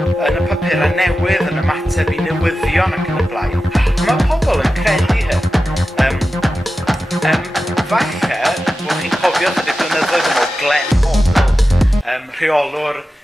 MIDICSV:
0, 0, Header, 1, 8, 480
1, 0, Start_track
1, 0, Key_signature, -4, "minor"
1, 0, Tempo, 447761
1, 181, Time_signature, 4, 2, 24, 8
1, 12874, End_track
2, 0, Start_track
2, 0, Title_t, "Ambient pad"
2, 0, Program_c, 0, 92
2, 0, Note_on_c, 0, 65, 81
2, 0, Note_on_c, 0, 72, 82
2, 0, Note_on_c, 0, 80, 76
2, 11221, Note_off_c, 0, 80, 0
2, 11222, Note_off_c, 0, 65, 0
2, 11222, Note_off_c, 0, 72, 0
2, 12874, End_track
3, 0, Start_track
3, 0, Title_t, "Acid bass"
3, 0, Program_c, 1, 38
3, 65, Note_on_c, 1, 41, 98
3, 129, Note_off_c, 1, 41, 0
3, 306, Note_on_c, 1, 29, 74
3, 369, Note_off_c, 1, 29, 0
3, 422, Note_on_c, 1, 41, 74
3, 490, Note_off_c, 1, 41, 0
3, 545, Note_on_c, 1, 41, 77
3, 583, Note_off_c, 1, 41, 0
3, 661, Note_on_c, 1, 53, 85
3, 729, Note_off_c, 1, 53, 0
3, 785, Note_on_c, 1, 51, 77
3, 881, Note_off_c, 1, 51, 0
3, 902, Note_on_c, 1, 41, 103
3, 970, Note_off_c, 1, 41, 0
3, 1141, Note_on_c, 1, 29, 81
3, 1209, Note_off_c, 1, 29, 0
3, 1265, Note_on_c, 1, 41, 74
3, 1329, Note_off_c, 1, 41, 0
3, 1381, Note_on_c, 1, 41, 76
3, 1422, Note_off_c, 1, 41, 0
3, 1505, Note_on_c, 1, 53, 77
3, 1569, Note_off_c, 1, 53, 0
3, 1621, Note_on_c, 1, 51, 84
3, 1723, Note_off_c, 1, 51, 0
3, 1745, Note_on_c, 1, 41, 102
3, 1809, Note_off_c, 1, 41, 0
3, 1985, Note_on_c, 1, 29, 76
3, 2049, Note_off_c, 1, 29, 0
3, 2102, Note_on_c, 1, 41, 82
3, 2170, Note_off_c, 1, 41, 0
3, 2226, Note_on_c, 1, 41, 76
3, 2264, Note_off_c, 1, 41, 0
3, 2342, Note_on_c, 1, 53, 75
3, 2410, Note_off_c, 1, 53, 0
3, 2466, Note_on_c, 1, 51, 78
3, 2562, Note_off_c, 1, 51, 0
3, 2582, Note_on_c, 1, 41, 102
3, 2650, Note_off_c, 1, 41, 0
3, 2821, Note_on_c, 1, 29, 78
3, 2889, Note_off_c, 1, 29, 0
3, 2945, Note_on_c, 1, 41, 78
3, 3009, Note_off_c, 1, 41, 0
3, 3062, Note_on_c, 1, 41, 80
3, 3103, Note_off_c, 1, 41, 0
3, 3185, Note_on_c, 1, 53, 76
3, 3249, Note_off_c, 1, 53, 0
3, 3302, Note_on_c, 1, 51, 76
3, 3403, Note_off_c, 1, 51, 0
3, 3425, Note_on_c, 1, 41, 101
3, 3489, Note_off_c, 1, 41, 0
3, 3665, Note_on_c, 1, 29, 77
3, 3729, Note_off_c, 1, 29, 0
3, 3781, Note_on_c, 1, 41, 77
3, 3849, Note_off_c, 1, 41, 0
3, 3905, Note_on_c, 1, 41, 77
3, 3943, Note_off_c, 1, 41, 0
3, 4022, Note_on_c, 1, 41, 83
3, 4089, Note_off_c, 1, 41, 0
3, 4144, Note_on_c, 1, 41, 75
3, 4183, Note_off_c, 1, 41, 0
3, 4262, Note_on_c, 1, 53, 75
3, 4329, Note_off_c, 1, 53, 0
3, 4384, Note_on_c, 1, 51, 75
3, 4481, Note_off_c, 1, 51, 0
3, 4501, Note_on_c, 1, 41, 101
3, 4569, Note_off_c, 1, 41, 0
3, 4741, Note_on_c, 1, 29, 78
3, 4809, Note_off_c, 1, 29, 0
3, 4864, Note_on_c, 1, 41, 78
3, 4929, Note_off_c, 1, 41, 0
3, 4981, Note_on_c, 1, 41, 82
3, 5022, Note_off_c, 1, 41, 0
3, 5104, Note_on_c, 1, 53, 78
3, 5169, Note_off_c, 1, 53, 0
3, 5220, Note_on_c, 1, 51, 76
3, 5323, Note_off_c, 1, 51, 0
3, 5343, Note_on_c, 1, 41, 101
3, 5408, Note_off_c, 1, 41, 0
3, 5584, Note_on_c, 1, 29, 76
3, 5649, Note_off_c, 1, 29, 0
3, 5701, Note_on_c, 1, 41, 77
3, 5769, Note_off_c, 1, 41, 0
3, 5825, Note_on_c, 1, 41, 78
3, 5864, Note_off_c, 1, 41, 0
3, 5942, Note_on_c, 1, 53, 81
3, 6010, Note_off_c, 1, 53, 0
3, 6065, Note_on_c, 1, 51, 75
3, 6161, Note_off_c, 1, 51, 0
3, 6181, Note_on_c, 1, 41, 101
3, 6249, Note_off_c, 1, 41, 0
3, 6422, Note_on_c, 1, 29, 84
3, 6490, Note_off_c, 1, 29, 0
3, 6546, Note_on_c, 1, 41, 79
3, 6610, Note_off_c, 1, 41, 0
3, 6662, Note_on_c, 1, 41, 78
3, 6703, Note_off_c, 1, 41, 0
3, 6785, Note_on_c, 1, 53, 76
3, 6849, Note_off_c, 1, 53, 0
3, 6901, Note_on_c, 1, 51, 83
3, 7003, Note_off_c, 1, 51, 0
3, 7025, Note_on_c, 1, 41, 101
3, 7089, Note_off_c, 1, 41, 0
3, 7265, Note_on_c, 1, 29, 77
3, 7329, Note_off_c, 1, 29, 0
3, 7381, Note_on_c, 1, 41, 85
3, 7449, Note_off_c, 1, 41, 0
3, 7504, Note_on_c, 1, 41, 78
3, 7543, Note_off_c, 1, 41, 0
3, 7622, Note_on_c, 1, 53, 78
3, 7690, Note_off_c, 1, 53, 0
3, 7746, Note_on_c, 1, 51, 76
3, 7841, Note_off_c, 1, 51, 0
3, 7863, Note_on_c, 1, 41, 94
3, 7930, Note_off_c, 1, 41, 0
3, 8102, Note_on_c, 1, 29, 71
3, 8170, Note_off_c, 1, 29, 0
3, 8226, Note_on_c, 1, 41, 70
3, 8289, Note_off_c, 1, 41, 0
3, 8342, Note_on_c, 1, 41, 77
3, 8383, Note_off_c, 1, 41, 0
3, 8464, Note_on_c, 1, 53, 70
3, 8529, Note_off_c, 1, 53, 0
3, 8581, Note_on_c, 1, 51, 73
3, 8683, Note_off_c, 1, 51, 0
3, 8704, Note_on_c, 1, 41, 98
3, 8769, Note_off_c, 1, 41, 0
3, 8821, Note_on_c, 1, 41, 98
3, 8889, Note_off_c, 1, 41, 0
3, 9061, Note_on_c, 1, 29, 71
3, 9129, Note_off_c, 1, 29, 0
3, 9184, Note_on_c, 1, 41, 74
3, 9249, Note_off_c, 1, 41, 0
3, 9301, Note_on_c, 1, 41, 80
3, 9342, Note_off_c, 1, 41, 0
3, 9424, Note_on_c, 1, 53, 76
3, 9488, Note_off_c, 1, 53, 0
3, 9540, Note_on_c, 1, 51, 73
3, 9643, Note_off_c, 1, 51, 0
3, 9663, Note_on_c, 1, 41, 100
3, 9728, Note_off_c, 1, 41, 0
3, 9781, Note_on_c, 1, 41, 100
3, 9849, Note_off_c, 1, 41, 0
3, 10021, Note_on_c, 1, 29, 75
3, 10089, Note_off_c, 1, 29, 0
3, 10144, Note_on_c, 1, 41, 77
3, 10209, Note_off_c, 1, 41, 0
3, 10260, Note_on_c, 1, 41, 102
3, 10329, Note_off_c, 1, 41, 0
3, 10500, Note_on_c, 1, 29, 78
3, 10569, Note_off_c, 1, 29, 0
3, 10624, Note_on_c, 1, 41, 80
3, 10689, Note_off_c, 1, 41, 0
3, 10741, Note_on_c, 1, 41, 104
3, 10809, Note_off_c, 1, 41, 0
3, 10981, Note_on_c, 1, 41, 103
3, 11049, Note_off_c, 1, 41, 0
3, 11702, Note_on_c, 1, 41, 82
3, 11804, Note_off_c, 1, 41, 0
3, 11943, Note_on_c, 1, 56, 78
3, 12010, Note_off_c, 1, 56, 0
3, 12066, Note_on_c, 1, 41, 78
3, 12130, Note_off_c, 1, 41, 0
3, 12184, Note_on_c, 1, 41, 87
3, 12251, Note_off_c, 1, 41, 0
3, 12307, Note_on_c, 1, 39, 81
3, 12370, Note_off_c, 1, 39, 0
3, 12423, Note_on_c, 1, 29, 80
3, 12463, Note_off_c, 1, 29, 0
3, 12547, Note_on_c, 1, 41, 81
3, 12642, Note_off_c, 1, 41, 0
3, 12786, Note_on_c, 1, 56, 77
3, 12850, Note_off_c, 1, 56, 0
3, 12874, End_track
4, 0, Start_track
4, 0, Title_t, "Sub bass"
4, 0, Program_c, 2, 38
4, 11824, Note_on_c, 2, 29, 77
4, 11934, Note_off_c, 2, 29, 0
4, 11940, Note_on_c, 2, 29, 100
4, 12062, Note_off_c, 2, 29, 0
4, 12305, Note_on_c, 2, 29, 78
4, 12415, Note_off_c, 2, 29, 0
4, 12421, Note_on_c, 2, 29, 105
4, 12539, Note_off_c, 2, 29, 0
4, 12545, Note_on_c, 2, 29, 81
4, 12659, Note_off_c, 2, 29, 0
4, 12785, Note_on_c, 2, 29, 77
4, 12874, Note_off_c, 2, 29, 0
4, 12874, End_track
5, 0, Start_track
5, 0, Title_t, "Impact"
5, 0, Program_c, 3, 103
5, 11701, Note_on_c, 3, 60, 78
5, 12874, Note_off_c, 3, 60, 0
5, 12874, End_track
6, 0, Start_track
6, 0, Title_t, "Reverse cymbal"
6, 0, Program_c, 4, 119
6, 10740, Note_on_c, 4, 60, 78
6, 11701, Note_off_c, 4, 60, 0
6, 12874, End_track
7, 0, Start_track
7, 0, Title_t, "Riser"
7, 0, Program_c, 5, 103
7, 4021, Note_on_c, 5, 60, 78
7, 11221, Note_off_c, 5, 60, 0
7, 12874, End_track
8, 0, Start_track
8, 0, Title_t, "Drums"
8, 304, Note_on_c, 9, 37, 95
8, 411, Note_off_c, 9, 37, 0
8, 900, Note_on_c, 9, 37, 92
8, 1008, Note_off_c, 9, 37, 0
8, 1504, Note_on_c, 9, 37, 89
8, 1611, Note_off_c, 9, 37, 0
8, 2224, Note_on_c, 9, 37, 90
8, 2331, Note_off_c, 9, 37, 0
8, 2341, Note_on_c, 9, 37, 79
8, 2448, Note_off_c, 9, 37, 0
8, 2821, Note_on_c, 9, 37, 85
8, 2928, Note_off_c, 9, 37, 0
8, 3424, Note_on_c, 9, 37, 91
8, 3531, Note_off_c, 9, 37, 0
8, 4021, Note_on_c, 9, 36, 115
8, 4022, Note_on_c, 9, 39, 48
8, 4022, Note_on_c, 9, 42, 71
8, 4128, Note_off_c, 9, 36, 0
8, 4129, Note_off_c, 9, 39, 0
8, 4129, Note_off_c, 9, 42, 0
8, 4144, Note_on_c, 9, 37, 64
8, 4144, Note_on_c, 9, 42, 69
8, 4251, Note_off_c, 9, 37, 0
8, 4251, Note_off_c, 9, 42, 0
8, 4261, Note_on_c, 9, 46, 99
8, 4368, Note_off_c, 9, 46, 0
8, 4384, Note_on_c, 9, 42, 68
8, 4491, Note_off_c, 9, 42, 0
8, 4500, Note_on_c, 9, 39, 51
8, 4500, Note_on_c, 9, 42, 67
8, 4501, Note_on_c, 9, 36, 119
8, 4607, Note_off_c, 9, 39, 0
8, 4607, Note_off_c, 9, 42, 0
8, 4609, Note_off_c, 9, 36, 0
8, 4624, Note_on_c, 9, 42, 64
8, 4731, Note_off_c, 9, 42, 0
8, 4740, Note_on_c, 9, 37, 63
8, 4740, Note_on_c, 9, 46, 106
8, 4741, Note_on_c, 9, 36, 60
8, 4847, Note_off_c, 9, 37, 0
8, 4847, Note_off_c, 9, 46, 0
8, 4849, Note_off_c, 9, 36, 0
8, 4864, Note_on_c, 9, 42, 68
8, 4971, Note_off_c, 9, 42, 0
8, 4981, Note_on_c, 9, 36, 116
8, 4981, Note_on_c, 9, 39, 53
8, 4981, Note_on_c, 9, 42, 69
8, 5088, Note_off_c, 9, 39, 0
8, 5088, Note_off_c, 9, 42, 0
8, 5089, Note_off_c, 9, 36, 0
8, 5104, Note_on_c, 9, 42, 67
8, 5211, Note_off_c, 9, 42, 0
8, 5220, Note_on_c, 9, 46, 105
8, 5328, Note_off_c, 9, 46, 0
8, 5343, Note_on_c, 9, 37, 62
8, 5343, Note_on_c, 9, 42, 69
8, 5451, Note_off_c, 9, 37, 0
8, 5451, Note_off_c, 9, 42, 0
8, 5460, Note_on_c, 9, 39, 56
8, 5460, Note_on_c, 9, 42, 69
8, 5461, Note_on_c, 9, 36, 117
8, 5567, Note_off_c, 9, 39, 0
8, 5567, Note_off_c, 9, 42, 0
8, 5569, Note_off_c, 9, 36, 0
8, 5583, Note_on_c, 9, 42, 72
8, 5690, Note_off_c, 9, 42, 0
8, 5700, Note_on_c, 9, 46, 104
8, 5807, Note_off_c, 9, 46, 0
8, 5824, Note_on_c, 9, 42, 69
8, 5931, Note_off_c, 9, 42, 0
8, 5940, Note_on_c, 9, 37, 65
8, 5940, Note_on_c, 9, 39, 60
8, 5940, Note_on_c, 9, 42, 72
8, 5941, Note_on_c, 9, 36, 119
8, 6047, Note_off_c, 9, 37, 0
8, 6047, Note_off_c, 9, 39, 0
8, 6047, Note_off_c, 9, 42, 0
8, 6048, Note_off_c, 9, 36, 0
8, 6063, Note_on_c, 9, 42, 69
8, 6171, Note_off_c, 9, 42, 0
8, 6180, Note_on_c, 9, 46, 106
8, 6287, Note_off_c, 9, 46, 0
8, 6303, Note_on_c, 9, 42, 68
8, 6410, Note_off_c, 9, 42, 0
8, 6419, Note_on_c, 9, 39, 63
8, 6419, Note_on_c, 9, 42, 70
8, 6421, Note_on_c, 9, 36, 122
8, 6527, Note_off_c, 9, 39, 0
8, 6527, Note_off_c, 9, 42, 0
8, 6529, Note_off_c, 9, 36, 0
8, 6543, Note_on_c, 9, 37, 61
8, 6543, Note_on_c, 9, 42, 67
8, 6650, Note_off_c, 9, 37, 0
8, 6650, Note_off_c, 9, 42, 0
8, 6660, Note_on_c, 9, 46, 107
8, 6661, Note_on_c, 9, 36, 64
8, 6767, Note_off_c, 9, 46, 0
8, 6769, Note_off_c, 9, 36, 0
8, 6783, Note_on_c, 9, 42, 69
8, 6890, Note_off_c, 9, 42, 0
8, 6899, Note_on_c, 9, 39, 65
8, 6899, Note_on_c, 9, 42, 68
8, 6901, Note_on_c, 9, 36, 117
8, 7006, Note_off_c, 9, 39, 0
8, 7006, Note_off_c, 9, 42, 0
8, 7009, Note_off_c, 9, 36, 0
8, 7023, Note_on_c, 9, 42, 68
8, 7130, Note_off_c, 9, 42, 0
8, 7139, Note_on_c, 9, 37, 63
8, 7139, Note_on_c, 9, 46, 107
8, 7247, Note_off_c, 9, 37, 0
8, 7247, Note_off_c, 9, 46, 0
8, 7263, Note_on_c, 9, 42, 68
8, 7370, Note_off_c, 9, 42, 0
8, 7379, Note_on_c, 9, 39, 71
8, 7379, Note_on_c, 9, 42, 69
8, 7381, Note_on_c, 9, 36, 124
8, 7486, Note_off_c, 9, 39, 0
8, 7486, Note_off_c, 9, 42, 0
8, 7489, Note_off_c, 9, 36, 0
8, 7503, Note_on_c, 9, 42, 69
8, 7610, Note_off_c, 9, 42, 0
8, 7619, Note_on_c, 9, 46, 107
8, 7726, Note_off_c, 9, 46, 0
8, 7743, Note_on_c, 9, 37, 63
8, 7743, Note_on_c, 9, 42, 70
8, 7850, Note_off_c, 9, 37, 0
8, 7850, Note_off_c, 9, 42, 0
8, 7859, Note_on_c, 9, 39, 74
8, 7859, Note_on_c, 9, 42, 69
8, 7861, Note_on_c, 9, 36, 123
8, 7967, Note_off_c, 9, 39, 0
8, 7967, Note_off_c, 9, 42, 0
8, 7969, Note_off_c, 9, 36, 0
8, 7983, Note_on_c, 9, 42, 68
8, 8090, Note_off_c, 9, 42, 0
8, 8100, Note_on_c, 9, 39, 75
8, 8100, Note_on_c, 9, 46, 112
8, 8207, Note_off_c, 9, 39, 0
8, 8207, Note_off_c, 9, 46, 0
8, 8224, Note_on_c, 9, 42, 68
8, 8331, Note_off_c, 9, 42, 0
8, 8340, Note_on_c, 9, 39, 81
8, 8340, Note_on_c, 9, 42, 69
8, 8341, Note_on_c, 9, 36, 127
8, 8447, Note_off_c, 9, 39, 0
8, 8447, Note_off_c, 9, 42, 0
8, 8448, Note_off_c, 9, 36, 0
8, 8464, Note_on_c, 9, 42, 67
8, 8571, Note_off_c, 9, 42, 0
8, 8580, Note_on_c, 9, 39, 79
8, 8580, Note_on_c, 9, 46, 109
8, 8581, Note_on_c, 9, 36, 66
8, 8687, Note_off_c, 9, 39, 0
8, 8687, Note_off_c, 9, 46, 0
8, 8688, Note_off_c, 9, 36, 0
8, 8704, Note_on_c, 9, 42, 70
8, 8811, Note_off_c, 9, 42, 0
8, 8820, Note_on_c, 9, 39, 82
8, 8820, Note_on_c, 9, 42, 69
8, 8821, Note_on_c, 9, 36, 126
8, 8927, Note_off_c, 9, 39, 0
8, 8927, Note_off_c, 9, 42, 0
8, 8928, Note_off_c, 9, 36, 0
8, 8943, Note_on_c, 9, 42, 69
8, 9050, Note_off_c, 9, 42, 0
8, 9060, Note_on_c, 9, 39, 84
8, 9060, Note_on_c, 9, 46, 112
8, 9167, Note_off_c, 9, 39, 0
8, 9167, Note_off_c, 9, 46, 0
8, 9183, Note_on_c, 9, 42, 71
8, 9290, Note_off_c, 9, 42, 0
8, 9300, Note_on_c, 9, 39, 90
8, 9300, Note_on_c, 9, 42, 69
8, 9301, Note_on_c, 9, 36, 122
8, 9407, Note_off_c, 9, 39, 0
8, 9407, Note_off_c, 9, 42, 0
8, 9408, Note_off_c, 9, 36, 0
8, 9423, Note_on_c, 9, 42, 71
8, 9530, Note_off_c, 9, 42, 0
8, 9540, Note_on_c, 9, 39, 91
8, 9540, Note_on_c, 9, 46, 114
8, 9647, Note_off_c, 9, 39, 0
8, 9647, Note_off_c, 9, 46, 0
8, 9663, Note_on_c, 9, 42, 70
8, 9770, Note_off_c, 9, 42, 0
8, 9780, Note_on_c, 9, 39, 97
8, 9780, Note_on_c, 9, 42, 69
8, 9781, Note_on_c, 9, 36, 126
8, 9887, Note_off_c, 9, 39, 0
8, 9887, Note_off_c, 9, 42, 0
8, 9888, Note_off_c, 9, 36, 0
8, 9904, Note_on_c, 9, 39, 85
8, 9904, Note_on_c, 9, 42, 69
8, 10011, Note_off_c, 9, 39, 0
8, 10011, Note_off_c, 9, 42, 0
8, 10021, Note_on_c, 9, 39, 92
8, 10021, Note_on_c, 9, 46, 110
8, 10128, Note_off_c, 9, 39, 0
8, 10128, Note_off_c, 9, 46, 0
8, 10145, Note_on_c, 9, 39, 84
8, 10145, Note_on_c, 9, 42, 66
8, 10252, Note_off_c, 9, 39, 0
8, 10252, Note_off_c, 9, 42, 0
8, 10261, Note_on_c, 9, 36, 125
8, 10262, Note_on_c, 9, 39, 98
8, 10262, Note_on_c, 9, 42, 67
8, 10368, Note_off_c, 9, 36, 0
8, 10369, Note_off_c, 9, 39, 0
8, 10369, Note_off_c, 9, 42, 0
8, 10385, Note_on_c, 9, 39, 85
8, 10385, Note_on_c, 9, 42, 66
8, 10492, Note_off_c, 9, 39, 0
8, 10492, Note_off_c, 9, 42, 0
8, 10501, Note_on_c, 9, 36, 64
8, 10501, Note_on_c, 9, 39, 98
8, 10501, Note_on_c, 9, 46, 110
8, 10608, Note_off_c, 9, 36, 0
8, 10609, Note_off_c, 9, 39, 0
8, 10609, Note_off_c, 9, 46, 0
8, 10624, Note_on_c, 9, 39, 90
8, 10624, Note_on_c, 9, 42, 68
8, 10732, Note_off_c, 9, 39, 0
8, 10732, Note_off_c, 9, 42, 0
8, 10741, Note_on_c, 9, 36, 121
8, 10742, Note_on_c, 9, 39, 101
8, 10742, Note_on_c, 9, 42, 64
8, 10803, Note_off_c, 9, 39, 0
8, 10803, Note_on_c, 9, 39, 92
8, 10848, Note_off_c, 9, 36, 0
8, 10849, Note_off_c, 9, 42, 0
8, 10864, Note_off_c, 9, 39, 0
8, 10864, Note_on_c, 9, 39, 92
8, 10864, Note_on_c, 9, 42, 66
8, 10923, Note_off_c, 9, 39, 0
8, 10923, Note_on_c, 9, 39, 89
8, 10972, Note_off_c, 9, 42, 0
8, 10982, Note_off_c, 9, 39, 0
8, 10982, Note_on_c, 9, 39, 107
8, 10982, Note_on_c, 9, 46, 115
8, 11043, Note_off_c, 9, 39, 0
8, 11043, Note_on_c, 9, 39, 93
8, 11089, Note_off_c, 9, 46, 0
8, 11105, Note_off_c, 9, 39, 0
8, 11105, Note_on_c, 9, 39, 95
8, 11105, Note_on_c, 9, 42, 68
8, 11163, Note_off_c, 9, 39, 0
8, 11163, Note_on_c, 9, 39, 96
8, 11212, Note_off_c, 9, 42, 0
8, 11270, Note_off_c, 9, 39, 0
8, 11701, Note_on_c, 9, 42, 73
8, 11701, Note_on_c, 9, 49, 111
8, 11701, Note_on_c, 9, 51, 80
8, 11702, Note_on_c, 9, 36, 118
8, 11808, Note_off_c, 9, 42, 0
8, 11808, Note_off_c, 9, 49, 0
8, 11808, Note_off_c, 9, 51, 0
8, 11809, Note_off_c, 9, 36, 0
8, 11825, Note_on_c, 9, 37, 63
8, 11825, Note_on_c, 9, 42, 71
8, 11825, Note_on_c, 9, 51, 58
8, 11932, Note_off_c, 9, 37, 0
8, 11932, Note_off_c, 9, 42, 0
8, 11932, Note_off_c, 9, 51, 0
8, 11942, Note_on_c, 9, 46, 107
8, 11942, Note_on_c, 9, 51, 81
8, 12049, Note_off_c, 9, 46, 0
8, 12049, Note_off_c, 9, 51, 0
8, 12065, Note_on_c, 9, 42, 71
8, 12065, Note_on_c, 9, 51, 57
8, 12172, Note_off_c, 9, 42, 0
8, 12172, Note_off_c, 9, 51, 0
8, 12181, Note_on_c, 9, 39, 127
8, 12181, Note_on_c, 9, 42, 71
8, 12181, Note_on_c, 9, 51, 81
8, 12182, Note_on_c, 9, 36, 119
8, 12289, Note_off_c, 9, 36, 0
8, 12289, Note_off_c, 9, 39, 0
8, 12289, Note_off_c, 9, 42, 0
8, 12289, Note_off_c, 9, 51, 0
8, 12305, Note_on_c, 9, 42, 69
8, 12305, Note_on_c, 9, 51, 57
8, 12412, Note_off_c, 9, 42, 0
8, 12412, Note_off_c, 9, 51, 0
8, 12421, Note_on_c, 9, 37, 62
8, 12421, Note_on_c, 9, 46, 110
8, 12421, Note_on_c, 9, 51, 80
8, 12529, Note_off_c, 9, 37, 0
8, 12529, Note_off_c, 9, 46, 0
8, 12529, Note_off_c, 9, 51, 0
8, 12545, Note_on_c, 9, 42, 71
8, 12545, Note_on_c, 9, 51, 57
8, 12652, Note_off_c, 9, 42, 0
8, 12652, Note_off_c, 9, 51, 0
8, 12661, Note_on_c, 9, 42, 69
8, 12661, Note_on_c, 9, 51, 77
8, 12662, Note_on_c, 9, 36, 118
8, 12769, Note_off_c, 9, 36, 0
8, 12769, Note_off_c, 9, 42, 0
8, 12769, Note_off_c, 9, 51, 0
8, 12785, Note_on_c, 9, 42, 70
8, 12785, Note_on_c, 9, 51, 56
8, 12874, Note_off_c, 9, 42, 0
8, 12874, Note_off_c, 9, 51, 0
8, 12874, End_track
0, 0, End_of_file